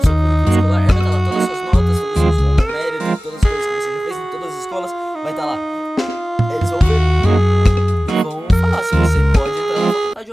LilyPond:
<<
  \new Staff \with { instrumentName = "Tenor saxophone" } { \time 4/4 \key ees \dorian \tempo 4 = 71 ees'4 ges'4 aes'4 bes'8. r16 | aes'8. ges'8. f'8 ees'4 f'4 | ges'8 aes'4 r8 bes'4 aes'4 | }
  \new Staff \with { instrumentName = "Clean electric guitar" } { \time 4/4 \key ees \dorian r8 <ges bes ees' ges'>8 r8 <ges bes ees' ges'>8 r8 <f aes c' f'>8 r8 <f aes c' f'>8 | r1 | r8 <ges bes ees' ges'>8 r8 <ges bes ees' ges'>8 r8 <f aes c' f'>8 r8 <f aes c' f'>8 | }
  \new Staff \with { instrumentName = "Fingered electric bass" } { \clef bass \time 4/4 \key ees \dorian ees,8 ges,4 r8 f,16 r16 ees,16 des,16 r4 | r1 | ees,8 ges,4 r8 f,16 r16 ees,16 des,16 r4 | }
  \new DrumStaff \with { instrumentName = "Drums" } \drummode { \time 4/4 <hh bd>8 hh8 <hh bd ss>16 hh16 hh16 hh16 <hh bd>16 hh16 hh16 hh16 <hh bd ss>16 hh16 hho8 | <cymc bd>4 r4 r4 sn8 toml16 tomfh16 | <cymc bd>8 hh8 <hh bd ss>16 hh16 <hh ss>16 hh16 <hh bd>16 hh16 hh16 hh16 <hh bd ss>16 hh16 hho8 | }
>>